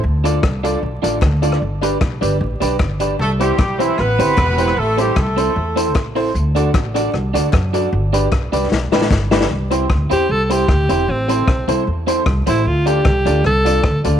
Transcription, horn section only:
X:1
M:4/4
L:1/8
Q:1/4=152
K:C
V:1 name="Horn section"
z8 | z8 | [A,A] [G,G]2 [E,E] [B,B]4 | [A,A] [G,G] [A,A]4 z2 |
z8 | z8 | z8 | z8 |
z8 |]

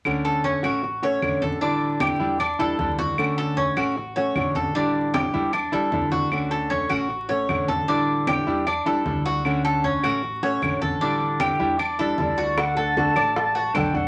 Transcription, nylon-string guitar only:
X:1
M:4/4
L:1/8
Q:1/4=153
K:D
V:1 name="Nylon-string guitar"
[D,A,CF]3 [A,CF] z [A,CF] [D,A,CF]2 | [D,G,DE]3 [G,DE] z [G,DE] [D,G,DE]2 | [D,A,CF]3 [A,CF] z [A,CF] [D,A,CF]2 | [D,G,DE]3 [G,DE] z [G,DE] [D,G,DE]2 |
[D,A,CF]3 [A,CF] z [A,CF] [D,A,CF]2 | [D,G,DE]3 [G,DE] z [G,DE] [D,G,DE]2 | [D,A,CF]3 [A,CF] z [A,CF] [D,A,CF]2 | [D,G,DE]3 [G,DE] z [G,DE] [D,G,DE]2 |
[D,A,DF] [A,DF] [D,A,DF] F z2 [D,A,DF] [A,DF] |]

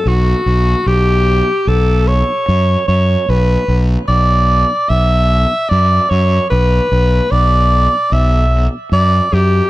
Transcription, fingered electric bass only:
X:1
M:4/4
L:1/8
Q:1/4=74
K:Bm
V:1 name="Fingered electric bass" clef=bass
B,,, B,,, B,,,2 B,,,2 F,, F,, | B,,, B,,, B,,,2 B,,,2 F,, F,, | B,,, B,,, B,,,2 B,,,2 F,, F,, |]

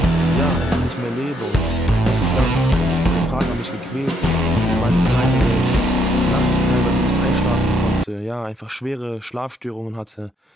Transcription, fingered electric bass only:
X:1
M:4/4
L:1/16
Q:1/4=89
K:Edor
V:1 name="Fingered electric bass" clef=bass
E,,,2 ^E,,, =E,,,2 z4 E,,,2 A,,,2 ^E,,, B,,, =C,, | E,,,2 ^E,,, =E,,,2 z4 E,,,2 A,,,2 ^E,,, B,,, =C,, | B,,,, z B,,,,12- B,,,,2 |]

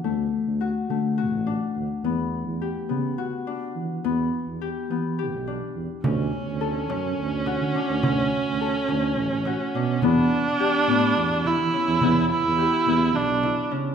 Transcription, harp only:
X:1
M:7/8
L:1/8
Q:1/4=105
K:D
V:1 name="Harp"
A,2 F A, F D2 | B,2 G B, F D2 | B,2 G B, G D2 | C2 A C2 F D |
C2 A C2 F D | B,2 G B,2 E C | B,2 G B,2 E C |]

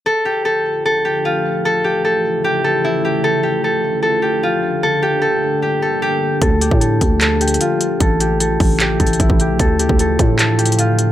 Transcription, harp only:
X:1
M:4/4
L:1/8
Q:1/4=151
K:Dm
V:1 name="Harp"
A G A2 A G F2 | A G A2 G A E G | A G A2 A G F2 | A G A2 G A G z |
A G A2 A G F2 | A G A2 G A E G | A G A2 A G F2 |]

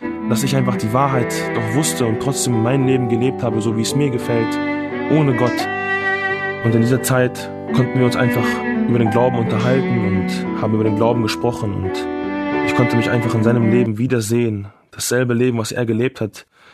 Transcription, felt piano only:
X:1
M:4/4
L:1/8
Q:"Swing" 1/4=86
K:G
V:1 name="Felt piano"
E2 G A G2 F E | F2 G A z2 F D | f2 G A G2 F D | F2 g A F2 E D |
E2 F G F2 E D |]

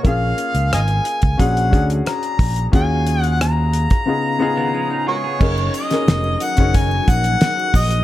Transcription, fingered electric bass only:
X:1
M:4/4
L:1/16
Q:1/4=90
K:F#
V:1 name="Fingered electric bass" clef=bass
A,,,2 z C,, G,,,2 z C,, A,,,2 =D,,2 z2 A,,,2 | D,,6- D,, z8 z | F,,,2 z2 E,,,2 z F,,,3 A,,,2 z2 A,,,2 |]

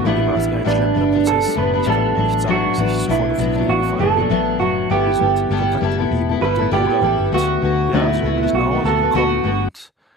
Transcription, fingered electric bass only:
X:1
M:4/4
L:1/16
Q:"Swing 16ths" 1/4=99
K:D
V:1 name="Fingered electric bass" clef=bass
A,,,2 A,,,2 A,,,2 G,,,4 F,,,2 A,,,2 A,,,2- | A,,,2 A,,,2 B,,,2 B,,,2 A,,,2 F,,,2 A,,,2 F,,,2 | G,,,2 G,,,2 G,,,2 F,,,2 E,,,2 G,,,2 G,,, z A,,, G,,, | D,,2 D,,2 D,,2 C,,2 B,,,2 D,,2 D,,2 G,,,2 |]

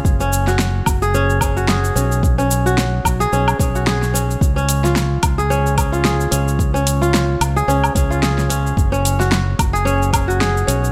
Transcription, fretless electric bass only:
X:1
M:4/4
L:1/8
Q:"Swing 16ths" 1/4=110
K:C#
V:1 name="Fretless electric bass" clef=bass
F,,,3 F,,,4 =B,,,- | =B,,,3 B,,, B,,, B,,,3 | C,,3 C,,4 C,,- | C,,3 C,, C,, C,,3 |
F,,,3 F,,,4 =B,,, |]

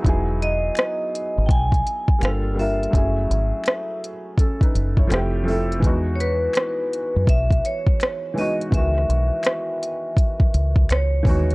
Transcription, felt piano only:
X:1
M:4/4
L:1/16
Q:"Swing 16ths" 1/4=83
K:E
V:1 name="Felt piano"
z16 | z8 [CA] [DB]2 [Ec]2 z3 | z16 | z16 |]
V:2 name="Felt piano"
[F,B,DEG]6 z6 [=G,_B,=D=FA]2 [G,B,DF_B]2 | [F,A,CEG]6 z6 [=F,A,=CE=G]2 [F,A,CEA]2 | [E,G,B,DF]6 z8 [E,G,B,DF]2 | [D,E,G,B,F]6 z8 [E,G,B,DF]2 |]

